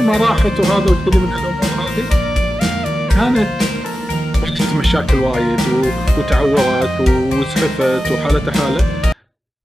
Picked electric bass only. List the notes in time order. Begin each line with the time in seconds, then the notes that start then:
0.14 D#2
0.51 D2
0.88 D#2
1.12 A#1
1.37 D2
1.62 D#2
1.87 A1
2.11 A#1
2.61 F2
2.86 D#2
3.36 D2
4.10 D#2
4.47 D#2
4.84 F2
5.09 A#1
5.34 D2
5.58 D#2
5.83 A#1
6.08 C2
6.57 G2
6.82 F2
7.31 D#2
8.05 D#2
8.42 D2
8.79 D#2
9.04 A#1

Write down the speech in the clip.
ما راحت وهذا وكذي من هالأمور هذه كانت مرت مشاكل وايد و... وتعورت وزحفت وحالتها حالة.